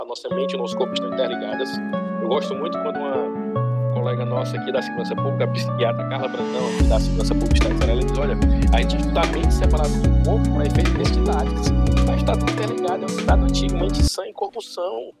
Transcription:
0.31 F#3 C#5
0.72 A3
0.82 D5
0.92 C#4
1.02 D5
1.12 F#4 E5
1.32 C#4 F#5
1.53 A3 G#5
1.73 G#3
1.93 F#3 C#5
2.34 A3
2.44 D5
2.54 C#4
2.64 D5
2.74 F#4 E5
2.95 C#4 F#5
3.15 A3 A4
3.35 G#3
3.56 B2 C#5
3.96 A3
4.06 D5
4.16 B3
4.26 D5
4.37 D4 E5
4.57 B3 F#5
4.77 A3 G#5
4.97 F#3
5.18 B2 C#5
5.58 A3
5.68 D5
5.79 B3
5.89 D5
5.99 D4 E5, reverse cymbal
6.19 B3 F#5
6.39 A3 A4
6.60 F#3
6.80 F#1 F#3 C#4 F#5 G#5 C#6, kick, closed hi-hat, crash
7.00 closed hi-hat
7.20 A3, closed hi-hat
7.31 D4
7.41 C#4, closed hi-hat
7.46 closed hi-hat
7.51 F#1 D4, kick, closed hi-hat
7.56 closed hi-hat
7.61 E4 F#4, finger snap, snare, closed hi-hat
7.71 cross-stick
7.81 F#1 C#4 F#4, finger snap, kick, snare, closed hi-hat
8.01 A3 G#4, closed hi-hat
8.08 closed hi-hat
8.15 closed hi-hat
8.22 G#3
8.42 F#1 F#3 C#4, kick, closed hi-hat
8.62 A1, kick, closed hi-hat
8.67 closed hi-hat
8.73 closed hi-hat
8.78 closed hi-hat
8.83 A3, closed hi-hat
8.93 D4
9.03 C#4, closed hi-hat
9.13 D4
9.23 G#1 E4 F#4, finger snap, snare, closed hi-hat
9.33 A1, cross-stick, closed hi-hat
9.43 F#1 C#4 F#4, kick, closed hi-hat
9.63 F#1 A3, kick, closed hi-hat
9.70 closed hi-hat
9.77 closed hi-hat
9.84 G#3, open hi-hat
10.04 B1 B2 C#4 B4 D6, kick, closed hi-hat
10.25 closed hi-hat
10.45 A3, closed hi-hat
10.55 D4
10.65 B3, closed hi-hat
10.70 closed hi-hat
10.75 B1 D4, kick, closed hi-hat
10.80 closed hi-hat
10.85 D4 E4, finger snap, snare, closed hi-hat
10.95 F#3, cross-stick
11.05 B1 B3 F#4, finger snap, kick, snare, closed hi-hat
11.26 A3 G#4, closed hi-hat
11.33 closed hi-hat
11.39 closed hi-hat
11.46 F#3
11.66 B1 B2 C#4, kick, closed hi-hat
11.87 B1, kick, closed hi-hat
11.92 closed hi-hat
11.97 snare, closed hi-hat
12.02 closed hi-hat
12.07 A3, closed hi-hat
12.17 D4
12.27 B3, closed hi-hat
12.34 D4, closed hi-hat
12.41 closed hi-hat
12.47 D4 E4, finger snap, snare, closed hi-hat
12.53 closed hi-hat
12.58 cross-stick, closed hi-hat
12.63 closed hi-hat
12.68 B3 F#4, closed hi-hat
12.78 closed hi-hat
12.88 A3, closed hi-hat
13.08 F#3, open hi-hat
13.18 snare
13.28 F#1 F#3 C#4 G#4 F#5 C#6, kick, closed hi-hat
13.49 closed hi-hat
13.69 A3, closed hi-hat
13.79 D4
13.89 C#4, closed hi-hat
13.94 closed hi-hat
13.99 F#1 D4, kick, closed hi-hat
14.05 closed hi-hat

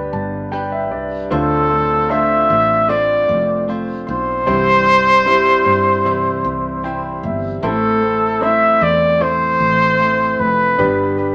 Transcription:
Already playing: G2 D3 G3 B3 D4 G4 B4 D5
0.13 G1 A5
0.52 G3 D4 G4 B4 G5
0.72 E5
0.92 C2 D5
1.30 D2 A2 D3 A3 C4 D4 F4 A4 C5
1.70 C4 F4 C5
2.09 A3 C4 D4 F4 C5 E5
2.49 A1 C4 F4 C5
2.89 D3 A3 C4 F4 C5 D5
3.29 F1
3.68 A3 C4 F4 C5
4.07 B1 C4 F4 C5
4.46 C2 G2 C3 E3 G3 C4 E4 C5
4.86 G3 C4 E4 C5
5.25 G3 C4 E4 C5
5.65 G2 G3 C4 E4 C5
6.05 C3 E3 G3 C4 E4 C5
6.45 C2
6.84 G3 C4 E4 C5 G5
7.23 G1 E5
7.63 A1 A2 E3 A3 C4 E4 A4 C5
8.01 A3 C4 E4 C5
8.40 A3 C4 E4 C5 E5
8.81 E2 D5
9.20 A2 E3 A3 C4 E4 C5
9.60 A1
9.99 A3 C4 E4
10.39 F1 B4
10.78 G1 G3 B3 D4 G4 B4
11.17 D4 G4 B4

